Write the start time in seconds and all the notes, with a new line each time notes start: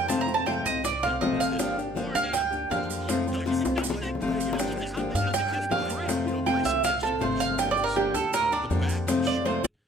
Already playing: F2
0.08 C3 F3 A3 C4 F4 A5, high bongo, maracas
0.21 A#5
0.28 A3 C4 F4, high bongo, maracas
0.34 A5
0.46 C3 F3 A3 C4 F4 G5, high bongo, maracas
0.65 C2 A3 C4 F4 D#5, high bongo, maracas
0.83 D5, muted nylon-string guitar stroke, high bongo, maracas
1.03 A3 C4 F4 F5, high bongo, maracas
1.21 G1 C3 F3 A3 C4 F4 D#5, high bongo, low bongo, maracas
1.40 F5, maracas
1.59 D3 F3 A#3 D4 G4, high bongo, maracas
1.78 A#3 D4 G4, high bongo, maracas
1.95 D3 F3 A#3 D4 G4, high bongo, maracas
2.15 D2 A#3 D4 G4 F5, high bongo, maracas
2.33 G5, muted nylon-string guitar stroke, high bongo, maracas
2.51 A#3 D4 G4, high bongo, maracas
2.70 F2 D3 F3 A#3 D4 G4 F5, high bongo, low bongo, maracas
2.90 maracas
3.08 C3 F3 A3 C4 F4, high bongo, maracas
3.27 A3 C4 F4, high bongo, maracas
3.45 C3 F3 A3 C4 F4, high bongo, maracas
3.64 C2 A3 C4 F4, high bongo, maracas
3.78 high bongo
3.83 muted nylon-string guitar stroke, maracas
3.90 low bongo
4.02 A3 C4 F4, maracas
4.15 low bongo
4.21 G1 C3 F3 A3 C4 F4, maracas
4.28 low bongo
4.40 maracas
4.53 low bongo
4.58 D3 F3 A#3 D4 G4, high bongo, maracas
4.77 A#3 D4 G4, high bongo, maracas
4.96 D3 F3 A#3 D4 G4, high bongo, maracas
5.14 G2 A#3 D4 G4 F5, high bongo, maracas
5.34 G5, muted nylon-string guitar stroke, high bongo, maracas
5.52 A#3 D4 G4, high bongo, maracas
5.70 F2 D3 F3 A#3 D4 G4 F5, high bongo, low bongo, maracas
5.90 maracas
6.07 C3 F3 A3 C4 F4, high bongo, maracas
6.27 A3 C4 F4, high bongo, maracas
6.46 C3 F3 A3 C4 F4 G5, high bongo, maracas
6.64 C2 A3 C4 F4 E5, high bongo, maracas
6.83 F5, muted nylon-string guitar stroke, high bongo, maracas
7.02 A3 C4 F4 A4, high bongo, maracas
7.20 G1 C3 F3 A3 C4 F4 C5, high bongo, low bongo, maracas
7.40 F5, maracas
7.58 D3 F3 A#3 D4 G4 G5, high bongo, maracas
7.71 D5
7.76 A#3 D4 G4, high bongo, maracas
7.84 A#4
7.95 D3 F3 A#3 D4 G4, high bongo, maracas
8.14 D2 A#3 D4 G4 A4, high bongo, maracas
8.33 A#4, muted nylon-string guitar stroke, high bongo, maracas
8.51 A#3 D4 G4, high bongo, maracas
8.70 F2 D3 F3 A#3 D4 G4, high bongo, low bongo, maracas
8.89 maracas
9.07 C3 F3 A3 C4 F4, high bongo, maracas
9.26 A3 C4 F4 D5, high bongo, maracas
9.45 C3 F3 A3 C4 F4 C5, high bongo, maracas
9.63 F4